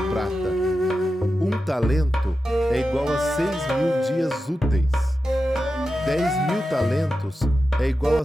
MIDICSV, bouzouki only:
0, 0, Header, 1, 2, 480
1, 0, Start_track
1, 0, Tempo, 620861
1, 1419, Time_signature, 9, 3, 24, 8
1, 6333, End_track
2, 0, Start_track
2, 0, Title_t, "Bouzouki"
2, 0, Program_c, 0, 25
2, 0, Note_on_c, 0, 55, 65
2, 227, Note_off_c, 0, 55, 0
2, 230, Note_on_c, 0, 54, 57
2, 1154, Note_off_c, 0, 54, 0
2, 1895, Note_on_c, 0, 58, 62
2, 2132, Note_off_c, 0, 58, 0
2, 2135, Note_on_c, 0, 60, 65
2, 2371, Note_on_c, 0, 62, 75
2, 2384, Note_off_c, 0, 60, 0
2, 2720, Note_off_c, 0, 62, 0
2, 2723, Note_on_c, 0, 63, 77
2, 2852, Note_on_c, 0, 60, 64
2, 2861, Note_off_c, 0, 63, 0
2, 3305, Note_off_c, 0, 60, 0
2, 4058, Note_on_c, 0, 60, 61
2, 4302, Note_on_c, 0, 62, 67
2, 4305, Note_off_c, 0, 60, 0
2, 4530, Note_off_c, 0, 62, 0
2, 4533, Note_on_c, 0, 63, 72
2, 4778, Note_off_c, 0, 63, 0
2, 4781, Note_on_c, 0, 66, 78
2, 5017, Note_off_c, 0, 66, 0
2, 5020, Note_on_c, 0, 63, 70
2, 5468, Note_off_c, 0, 63, 0
2, 6220, Note_on_c, 0, 58, 72
2, 6333, Note_off_c, 0, 58, 0
2, 6333, End_track
0, 0, End_of_file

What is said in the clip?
prata. Um talento é igual a 6 mil dias úteis. 10 mil talentos é igual a